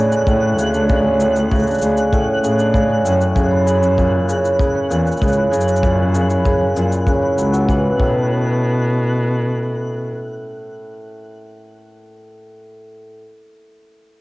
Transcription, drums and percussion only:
0.12 cabasa soft
0.27 kick medium
0.27 cabasa soft
0.59 cabasa medium
0.74 cabasa soft
0.90 kick loud
0.90 cabasa soft
1.20 cabasa medium
1.36 cabasa soft
1.51 kick medium
1.51 cabasa soft
1.55 cabasa soft
1.59 cabasa soft
1.63 cabasa soft
1.67 cabasa soft
1.71 cabasa soft
1.74 cabasa soft
1.78 cabasa soft
1.82 cabasa medium
1.97 cabasa soft
2.13 kick medium
2.13 cabasa soft
2.44 cabasa medium
2.59 cabasa soft
2.74 kick medium
2.74 cabasa soft
3.06 cabasa medium
3.21 cabasa soft
3.36 kick medium
3.36 cabasa soft
3.67 cabasa medium
3.83 cabasa soft
3.98 kick medium
3.98 cabasa soft
4.29 cabasa medium
4.45 cabasa soft
4.59 kick medium
4.59 cabasa soft
4.91 cabasa medium
5.07 cabasa soft
5.12 cabasa soft
5.17 cabasa soft
5.22 kick medium
5.22 cabasa soft
5.28 cabasa soft
5.32 cabasa soft
5.53 cabasa medium
5.61 cabasa soft
5.68 cabasa soft
5.76 cabasa soft
5.83 kick loud
5.83 cabasa soft
6.15 cabasa medium
6.30 cabasa soft
6.45 kick medium
6.45 cabasa soft
6.77 cabasa medium
6.92 cabasa soft
7.07 kick medium
7.07 cabasa soft
7.38 cabasa medium
7.54 cabasa soft
7.69 kick medium
7.69 cabasa soft
8.00 kick medium

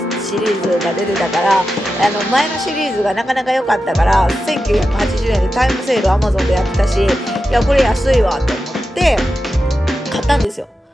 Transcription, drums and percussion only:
0.11 snare medium
0.11 closed hi-hat medium
0.29 closed hi-hat medium
0.38 closed hi-hat soft
0.38 high bongo loud
0.46 snare medium
0.46 closed hi-hat medium
0.55 closed hi-hat soft
0.64 closed hi-hat medium
0.64 high bongo loud
0.72 closed hi-hat soft
0.81 snare medium
0.81 closed hi-hat medium
0.99 closed hi-hat medium
1.16 snare medium
1.16 closed hi-hat medium
1.33 snare medium
1.33 closed hi-hat medium
1.33 tambourine medium
1.51 snare medium
1.51 closed hi-hat medium
1.68 snare medium
1.68 closed hi-hat medium
1.68 tambourine medium
1.77 closed hi-hat soft
1.77 high bongo loud
1.86 snare medium
1.86 closed hi-hat medium
1.94 closed hi-hat soft
2.03 snare medium
2.03 closed hi-hat medium
2.03 tambourine medium
2.03 high bongo loud
2.12 closed hi-hat soft
2.21 snare medium
2.21 closed hi-hat medium
2.38 snare medium
2.38 closed hi-hat medium
2.38 tambourine medium
2.47 tambourine soft
3.95 kick loud
3.95 closed hi-hat loud
3.95 closed hi-hat medium
4.13 closed hi-hat medium
4.13 tambourine medium
4.30 snare loud
4.30 closed hi-hat loud
4.30 closed hi-hat medium
4.39 closed hi-hat soft
4.47 snare soft
4.47 closed hi-hat medium
4.47 tambourine medium
4.56 snare medium
4.56 high bongo medium
4.65 closed hi-hat loud
4.65 closed hi-hat medium
4.74 snare medium
4.74 snare soft
4.82 kick loud
4.82 closed hi-hat medium
4.82 tambourine medium
4.82 high bongo medium
4.91 snare soft
5.00 snare loud
5.00 closed hi-hat medium
5.00 closed hi-hat loud
5.09 kick medium
5.17 closed hi-hat medium
5.17 tambourine medium
5.26 tambourine soft
5.35 kick loud
5.35 closed hi-hat medium
5.52 closed hi-hat medium
5.52 tambourine medium
5.61 tambourine soft
5.70 snare loud
5.70 closed hi-hat medium
5.79 snare medium
5.87 closed hi-hat medium
5.87 open hi-hat medium
5.87 tambourine medium
5.96 snare soft
5.96 high bongo medium
6.04 closed hi-hat medium
6.22 kick loud
6.22 closed hi-hat medium
6.22 tambourine medium
6.22 high bongo medium
6.39 snare loud
6.39 closed hi-hat medium
6.48 kick medium
6.48 closed hi-hat soft
6.57 closed hi-hat medium
6.57 tambourine medium
6.66 snare medium
6.66 tambourine soft
6.74 kick loud
6.74 closed hi-hat medium
6.92 closed hi-hat medium
6.92 tambourine medium
7.09 snare loud
7.09 closed hi-hat medium
7.18 closed hi-hat soft
7.27 snare soft
7.27 closed hi-hat medium
7.27 tambourine medium
7.35 snare medium
7.35 high bongo loud
7.44 closed hi-hat medium
7.53 snare medium
7.53 snare soft
7.61 kick loud
7.61 closed hi-hat medium
7.61 tambourine medium
7.61 high bongo loud
7.70 snare soft
7.79 snare loud
7.79 closed hi-hat medium
7.88 kick medium
7.96 closed hi-hat medium
7.96 tambourine medium
8.05 tambourine soft
8.14 kick loud
8.14 closed hi-hat medium
8.31 closed hi-hat medium
8.31 tambourine medium
8.40 tambourine soft
8.49 snare loud
8.49 closed hi-hat medium
8.57 snare medium
8.66 closed hi-hat medium
8.66 open hi-hat medium
8.66 tambourine medium
8.75 snare soft
8.75 high bongo loud
8.83 closed hi-hat medium
9.01 kick loud
9.01 closed hi-hat medium
9.01 tambourine medium
9.01 high bongo medium
9.18 snare loud
9.18 closed hi-hat medium
9.27 kick medium
9.27 closed hi-hat soft
9.36 closed hi-hat medium
9.36 tambourine medium
9.45 snare loud
9.45 closed hi-hat medium
9.45 tambourine soft
9.53 kick loud
9.53 closed hi-hat medium
9.71 closed hi-hat medium
9.71 tambourine medium
9.88 snare loud
9.88 closed hi-hat medium
9.97 closed hi-hat soft
10.05 snare soft
10.05 closed hi-hat medium
10.05 tambourine medium
10.14 snare medium
10.14 high bongo loud
10.23 closed hi-hat medium
10.32 snare medium
10.32 snare soft
10.40 kick loud
10.40 closed hi-hat medium
10.40 tambourine medium
10.40 high bongo medium

